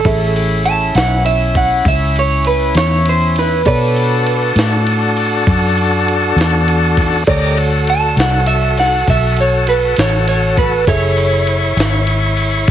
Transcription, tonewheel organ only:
0.05 3.62 C#4 medium
0.05 3.62 E4 medium
3.66 7.24 D4 medium
3.66 7.24 F#4 medium
3.66 7.23 A4 medium
7.29 7.58 G4 medium
7.29 7.58 A#4 medium
7.29 7.58 D5 medium
7.29 7.58 D#5 medium
7.57 10.85 F#4 medium
7.57 10.85 A4 medium
10.88 12.70 E4 medium
10.88 12.70 C#5 medium

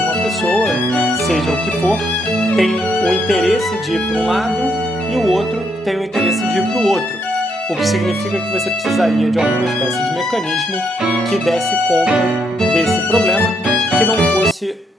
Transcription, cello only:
0.14 0.61 F#2 medium
0.67 1.14 B2 medium
1.20 1.67 E2 loud
1.73 2.20 E2 medium
2.27 2.74 A2 medium
2.80 3.84 F#2 medium
3.89 4.47 D2 medium
4.45 5.94 E2 medium
6.15 6.60 A2 medium
7.77 8.22 G#2 medium
8.85 9.30 A2 medium
9.39 9.84 B2 medium
11.00 11.45 A#2 medium
12.07 12.51 B2 medium
12.60 12.68 F#2 loud
12.86 12.94 F#2 loud
13.13 13.21 F#2 medium
13.39 13.47 F#2 loud
13.65 13.73 B2 loud
13.92 14.00 B2 loud
14.18 14.26 E2 loud
14.45 14.51 E2 loud

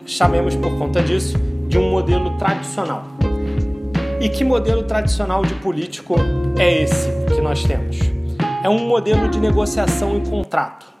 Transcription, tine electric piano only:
0.00 0.20 C4 soft
0.00 0.19 C#4 medium
0.00 0.21 D#4 soft
0.00 0.22 F4 medium
0.22 3.15 C#3 medium
0.22 3.16 C4 medium
0.26 3.18 D#4 medium
0.26 3.19 G#4 medium
3.19 6.13 G#3 medium
3.19 6.12 C#4 medium
3.23 6.14 D#4 soft
3.23 6.15 G#4 medium
6.15 9.09 C3 medium
6.15 9.08 C#3 medium
6.19 9.10 D#4 medium
6.19 9.11 F4 medium
9.11 10.44 C4 medium
9.11 10.44 C#4 medium
9.15 10.44 D#4 medium
9.15 9.24 E4 medium
9.24 10.44 F4 medium

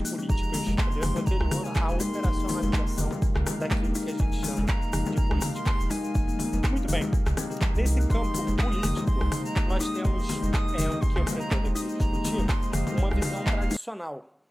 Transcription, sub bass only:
0.30 0.40 F1 loud
0.68 0.76 F1 medium
1.03 1.13 F1 medium
1.40 1.49 C2 medium
1.89 1.98 D#1 medium
2.24 2.35 F1 loud
2.63 2.71 F1 medium
2.98 3.08 F1 medium
3.36 3.44 C2 medium
3.85 3.93 D#1 medium
4.20 4.30 F1 loud
4.58 4.66 F1 medium
4.93 5.04 F1 medium
5.31 5.39 C2 medium
5.80 5.88 D#1 medium
6.15 6.26 F1 loud
6.53 6.61 F1 medium
6.89 6.99 F1 medium
7.26 7.34 C2 medium
7.75 8.06 C2 loud
8.10 8.21 F1 loud
8.48 8.57 F1 medium
8.84 8.94 F1 medium
9.21 9.30 C2 loud
9.70 9.79 D#1 medium
10.05 10.16 F1 loud
10.43 10.51 F1 medium
10.78 10.89 F1 medium
11.16 11.25 C2 medium
11.65 11.74 D#1 medium
12.00 12.11 F1 loud
12.38 12.47 F1 medium
12.74 12.84 F1 medium
13.12 13.20 C2 medium
13.60 13.69 D#1 medium

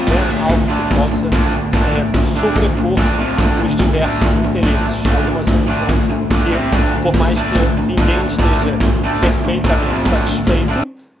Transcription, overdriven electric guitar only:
0.10 0.29 D3 medium
0.10 0.29 A3 medium
0.10 0.29 D4 loud
0.30 0.48 D3 medium
0.30 0.48 A3 medium
0.50 0.67 D3 medium
0.50 0.68 A3 medium
0.68 0.89 D3 medium
0.68 0.89 A3 loud
0.68 0.90 D4 loud
0.91 1.09 D3 medium
0.91 1.10 A3 medium
1.11 1.30 D3 medium
1.11 1.30 A3 medium
1.32 1.51 D3 medium
1.32 1.52 A3 medium
1.32 1.52 D4 loud
1.52 1.71 D3 medium
1.52 1.72 A3 medium
1.73 1.93 D3 medium
1.73 1.93 A3 medium
1.73 1.94 D4 loud
1.94 2.13 D3 medium
1.94 2.13 A3 medium
2.15 2.34 D3 medium
2.15 2.34 A3 medium
2.36 2.55 D3 medium
2.36 2.56 A3 medium
2.36 2.56 D4 medium
2.56 2.75 D3 medium
2.56 2.75 A3 medium
2.78 2.96 D3 medium
2.78 2.96 A3 medium
2.97 3.17 D3 medium
2.97 3.18 A3 medium
2.97 3.18 D4 loud
3.18 3.38 F2 medium
3.18 3.37 C3 medium
3.18 3.38 F3 loud
3.38 3.58 D3 medium
3.38 3.59 A3 medium
3.38 3.59 D4 loud
3.60 3.79 D3 medium
3.60 3.79 A3 medium
3.81 4.00 D3 medium
3.81 4.00 A3 medium
4.02 4.21 D3 medium
4.02 4.22 A3 medium
4.02 4.22 D4 loud
4.23 4.41 D3 medium
4.23 4.42 A3 medium
4.44 4.62 D3 medium
4.44 4.62 A3 medium
4.64 4.84 D3 medium
4.64 4.84 A3 medium
4.64 4.84 D4 loud
4.85 5.04 D3 medium
4.85 5.04 A3 medium
5.05 5.25 D3 medium
5.05 5.26 A3 loud
5.05 5.26 D4 loud
5.27 5.46 D3 medium
5.27 5.46 A3 medium
5.49 5.66 D3 medium
5.49 5.67 A3 medium
5.67 5.87 D3 medium
5.67 5.88 A3 medium
5.67 5.88 D4 loud
5.89 6.08 D3 medium
5.89 6.08 A3 loud
6.09 6.28 D3 medium
6.09 6.29 A3 medium
6.30 6.50 D3 medium
6.30 6.51 A3 medium
6.30 6.51 D4 medium
6.50 6.71 C3 medium
6.50 6.71 G3 medium
6.50 6.72 C4 medium
6.72 6.92 D3 medium
6.72 6.92 A3 medium
6.72 6.93 D4 loud
6.94 7.12 D3 medium
6.94 7.12 A3 medium
7.14 7.33 D3 medium
7.14 7.33 A3 medium
7.36 7.55 D3 medium
7.36 7.55 A3 medium
7.36 7.56 D4 loud
7.57 7.75 D3 medium
7.57 7.75 A3 medium
7.77 7.96 D3 medium
7.77 7.96 A3 medium
7.99 8.18 D3 medium
7.99 8.18 A3 medium
7.99 8.18 D4 loud
8.19 8.38 D3 medium
8.19 8.38 A3 medium
8.40 8.59 D3 medium
8.40 8.59 A3 loud
8.40 8.60 D4 loud
8.62 8.80 D3 medium
8.62 8.80 A3 medium
8.83 9.01 D3 medium
8.83 9.01 A3 medium
9.04 9.22 D3 medium
9.04 9.23 A3 medium
9.04 9.23 D4 medium
9.26 9.43 D3 medium
9.26 9.43 A3 medium
9.44 9.63 D3 medium
9.44 9.63 A3 medium
9.66 9.85 D3 medium
9.66 9.85 A3 medium
9.66 9.85 D4 loud
9.86 10.06 F2 medium
9.86 10.05 C3 medium
9.86 10.06 F3 medium
10.06 10.26 D3 loud
10.06 10.26 A3 loud
10.06 10.27 D4 loud
10.28 10.46 D3 medium
10.28 10.47 A3 medium
10.48 10.67 D3 medium
10.48 10.67 A3 medium
10.68 10.84 D3 medium
10.68 10.84 A3 medium
10.68 10.84 D4 loud

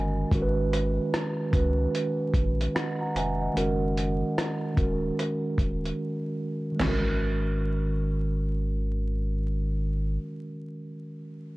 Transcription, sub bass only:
0.00 0.25 G1 medium
0.32 0.99 G#1 loud
1.53 1.87 C#2 loud
2.34 2.68 A#1 medium
3.15 3.49 F1 medium
3.56 4.23 F#1 loud
4.77 5.11 D#1 loud
5.58 5.92 D#1 medium
6.80 10.18 G#1 medium

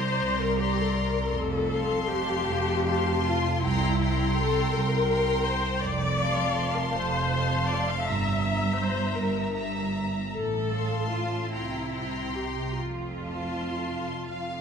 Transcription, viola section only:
0.00 0.40 C5 medium
0.41 0.59 A#4 medium
0.57 0.77 G4 medium
0.77 0.96 A4 medium
0.96 1.33 A#4 medium
1.33 2.10 A4 medium
2.09 3.25 G4 medium
3.25 3.64 F4 medium
3.64 4.38 E4 medium
4.39 4.74 A4 medium
4.75 5.47 A#4 medium
5.46 5.83 C5 medium
5.83 6.76 D5 loud
6.76 6.94 A#4 medium
6.95 7.67 C5 medium
7.69 7.87 D5 medium
7.89 8.06 F5 medium
8.05 8.77 E5 medium
8.78 9.15 C5 medium
9.16 9.54 A#4 medium
10.34 11.08 A4 medium
11.12 11.52 F4 medium
11.53 12.36 E4 medium
12.35 12.79 G4 medium
12.78 14.61 F4 medium

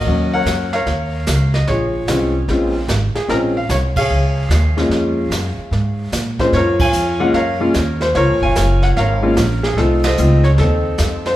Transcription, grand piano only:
0.00 0.33 A#4 medium
0.00 0.34 D#5 medium
0.07 0.68 F#3 medium
0.07 0.68 A#3 medium
0.07 0.68 C#4 medium
0.07 0.68 F#4 medium
0.34 0.73 A#4 medium
0.34 0.73 C#5 medium
0.34 0.75 F#5 loud
0.73 1.51 A#4 medium
0.73 1.51 C#5 medium
0.73 1.56 F5 loud
1.54 1.67 D#5 medium
1.68 2.09 F4 medium
1.68 2.46 G#4 medium
1.68 2.45 C#5 medium
2.09 2.32 G#3 medium
2.09 2.32 C4 medium
2.09 2.33 C#4 medium
2.09 2.33 F4 medium
2.49 2.73 G#3 medium
2.49 2.73 C4 medium
2.49 2.73 C#4 medium
2.49 2.73 F4 medium
3.16 3.30 G#4 medium
3.28 3.53 G#3 medium
3.28 3.53 C4 medium
3.28 3.53 C#4 medium
3.28 3.53 F4 medium
3.28 3.36 A#4 medium
3.57 3.70 F5 medium
3.71 3.76 C#5 medium
3.97 6.10 G#4 medium
3.97 6.10 C#5 medium
3.97 6.09 F5 loud
4.77 5.29 G#3 medium
4.77 5.29 A#3 medium
4.77 5.29 C#4 medium
4.77 5.29 F4 medium
6.40 6.52 G#3 medium
6.40 6.52 A#3 medium
6.40 6.53 C#4 medium
6.40 6.53 F4 medium
6.40 6.54 C5 medium
6.54 7.19 F4 medium
6.54 7.32 A#4 medium
6.54 6.81 C#5 loud
6.81 7.35 C#5 medium
6.81 7.33 F5 medium
6.81 7.22 G#5 loud
7.20 7.33 G#3 medium
7.20 7.33 A#3 medium
7.20 7.33 C#4 medium
7.20 7.33 F4 medium
7.20 7.33 F#5 medium
7.34 8.12 A#4 medium
7.34 8.12 C#5 medium
7.34 7.72 F5 loud
7.60 7.73 G#3 medium
7.60 7.73 A#3 medium
7.60 7.73 C#4 medium
7.60 7.74 F4 medium
8.02 8.16 C5 medium
8.16 8.93 F4 medium
8.16 8.93 A#4 medium
8.16 8.42 C#5 loud
8.43 8.97 C#5 medium
8.43 8.95 F5 medium
8.43 8.84 G#5 loud
8.83 8.88 F#5 medium
8.97 9.75 A#4 medium
8.97 9.75 C#5 medium
8.97 9.34 F5 loud
9.22 9.35 G#3 medium
9.22 9.35 A#3 medium
9.22 9.36 C#4 medium
9.22 9.36 F4 medium
9.63 9.77 G#4 medium
9.77 10.01 A3 medium
9.77 10.02 C4 medium
9.77 10.02 D#4 medium
9.77 10.02 F4 medium
9.77 10.04 A4 medium
10.04 10.58 A4 medium
10.04 10.82 C5 medium
10.04 10.46 D#5 medium
10.18 10.42 A3 medium
10.18 10.43 C4 medium
10.18 10.43 D#4 medium
10.18 10.43 F4 medium
10.44 10.49 C#5 medium
10.59 11.36 C4 medium
10.59 11.36 D#4 medium
10.59 11.28 A4 medium
11.27 11.36 C5 medium

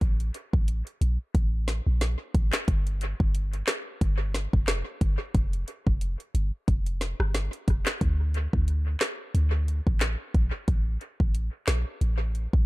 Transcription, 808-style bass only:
0.01 0.31 A1 loud
0.53 0.83 A1 medium
1.01 1.18 A#1 medium
1.35 1.81 A1 loud
1.87 2.16 A#1 loud
2.35 2.51 A1 medium
2.68 3.14 G1 loud
3.20 3.63 G1 loud
4.01 4.47 G1 loud
4.53 4.83 F1 medium
5.01 5.18 G1 loud
5.35 5.64 F1 loud
5.87 6.16 F1 medium
6.35 6.51 G1 loud
6.68 7.14 F1 loud
7.20 7.49 G1 medium
7.68 7.84 F1 medium
8.01 8.47 D2 loud
8.53 8.96 D2 loud
9.35 9.81 D2 loud
9.87 10.16 A1 medium
10.34 10.51 A#1 medium
10.68 10.98 A1 loud
11.20 11.50 A1 medium
11.68 11.85 A#1 medium
12.01 12.47 A1 loud
12.53 12.66 A#1 medium

